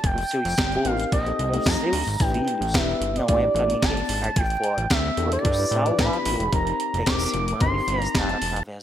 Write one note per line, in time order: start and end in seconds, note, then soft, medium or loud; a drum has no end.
0.04 0.24 F1 loud
0.04 0.88 G5 loud
0.04 kick loud
0.04 closed hi-hat loud
0.18 closed hi-hat soft
0.31 closed hi-hat medium
0.45 0.55 F1 medium
0.45 closed hi-hat medium
0.58 0.78 G1 medium
0.58 kick loud
0.58 snare loud
0.58 closed hi-hat loud
0.72 closed hi-hat soft
0.85 1.06 A1 medium
0.85 1.17 C4 medium
0.85 1.17 D#4 medium
0.85 1.17 G4 medium
0.85 1.17 A#4 medium
0.85 1.13 F5 loud
0.85 closed hi-hat medium
1.00 closed hi-hat medium
1.12 1.33 A#1 loud
1.12 1.69 D#5 loud
1.12 kick loud
1.12 closed hi-hat loud
1.26 1.47 C4 medium
1.26 1.47 D#4 medium
1.26 1.47 G4 medium
1.26 1.47 A4 medium
1.26 closed hi-hat soft
1.39 1.60 C2 medium
1.39 closed hi-hat medium
1.53 2.06 A3 medium
1.53 2.06 C4 medium
1.53 2.06 D#4 medium
1.53 2.06 G4 medium
1.53 closed hi-hat soft
1.66 1.77 F2 loud
1.66 2.22 A#5 loud
1.66 kick loud
1.66 snare loud
1.66 closed hi-hat medium
1.81 closed hi-hat soft
1.93 2.04 D2 medium
1.93 open hi-hat medium
2.07 2.17 G#1 loud
2.07 closed hi-hat medium
2.20 2.41 A1 medium
2.20 2.63 D4 medium
2.20 2.63 E4 medium
2.20 2.63 G4 medium
2.20 2.63 B4 medium
2.20 2.77 G5 loud
2.20 kick loud
2.20 closed hi-hat medium
2.34 closed hi-hat soft
2.48 closed hi-hat medium
2.61 2.76 A1 medium
2.61 closed hi-hat soft
2.74 2.95 E1 loud
2.74 3.17 D4 medium
2.74 3.17 E4 medium
2.74 3.17 G4 medium
2.74 3.17 B4 medium
2.74 3.18 E5 loud
2.74 kick loud
2.74 snare loud
2.74 closed hi-hat medium
3.01 3.21 G1 medium
3.01 closed hi-hat medium
3.16 3.85 D5 loud
3.16 closed hi-hat medium
3.28 3.49 A1 loud
3.28 4.12 D4 medium
3.28 4.12 E4 medium
3.28 4.13 G4 medium
3.28 4.13 D5 loud
3.28 kick loud
3.28 closed hi-hat loud
3.55 3.75 A1 medium
3.55 closed hi-hat medium
3.70 closed hi-hat medium
3.82 4.03 G1 loud
3.82 4.39 A5 loud
3.82 kick loud
3.82 snare loud
3.82 closed hi-hat medium
3.97 closed hi-hat soft
4.09 4.30 G#1 medium
4.09 open hi-hat medium
4.24 closed hi-hat medium
4.36 4.57 A1 loud
4.36 4.93 G5 loud
4.36 kick loud
4.36 closed hi-hat loud
4.50 closed hi-hat soft
4.64 closed hi-hat medium
4.78 4.87 A1 medium
4.78 closed hi-hat medium
4.90 5.11 D2 loud
4.90 5.32 E5 loud
4.90 kick loud
4.90 snare loud
4.90 closed hi-hat medium
5.17 5.38 E2 medium
5.17 5.49 D4 medium
5.17 5.49 E4 medium
5.17 5.49 G4 medium
5.17 5.49 A4 medium
5.17 closed hi-hat medium
5.32 6.01 D5 loud
5.32 closed hi-hat medium
5.45 5.65 G2 loud
5.45 kick loud
5.45 closed hi-hat loud
5.58 5.79 D4 medium
5.58 5.79 E4 medium
5.58 5.80 G4 medium
5.58 5.80 B4 medium
5.71 5.92 A2 medium
5.71 closed hi-hat medium
5.85 6.38 D4 medium
5.85 6.38 E4 medium
5.85 6.38 G4 medium
5.85 6.38 B4 medium
5.85 closed hi-hat soft
5.99 6.09 A2 loud
5.99 6.53 B5 loud
5.99 kick loud
5.99 snare loud
5.99 closed hi-hat medium
6.13 closed hi-hat soft
6.25 6.37 A1 loud
6.25 open hi-hat medium
6.40 6.49 E1 loud
6.40 closed hi-hat soft
6.52 6.73 F1 loud
6.52 6.95 C4 medium
6.52 6.95 D#4 medium
6.52 6.96 G4 medium
6.52 6.96 A#4 medium
6.52 7.09 A#5 loud
6.52 kick loud
6.52 closed hi-hat loud
6.67 closed hi-hat soft
6.80 closed hi-hat medium
6.94 7.04 F1 medium
6.94 closed hi-hat medium
7.06 7.27 E1 loud
7.06 7.49 C4 medium
7.06 7.49 D#4 medium
7.06 7.49 G4 medium
7.06 7.14 A4 medium
7.06 7.60 D6 loud
7.06 kick loud
7.06 snare loud
7.06 closed hi-hat medium
7.14 7.53 A#4 medium
7.34 7.54 F1 loud
7.34 closed hi-hat medium
7.48 closed hi-hat medium
7.60 7.81 G1 loud
7.60 8.45 C4 medium
7.60 8.45 D#4 medium
7.60 8.45 G4 medium
7.60 8.45 A#4 medium
7.60 8.01 C6 loud
7.60 kick loud
7.60 closed hi-hat loud
7.88 8.08 G1 loud
7.88 closed hi-hat medium
8.01 8.17 A#5 loud
8.01 closed hi-hat soft
8.15 8.35 F1 loud
8.15 8.63 A5 loud
8.15 kick loud
8.15 snare loud
8.15 closed hi-hat medium
8.29 closed hi-hat soft
8.42 8.62 E1 loud
8.42 open hi-hat medium
8.56 closed hi-hat medium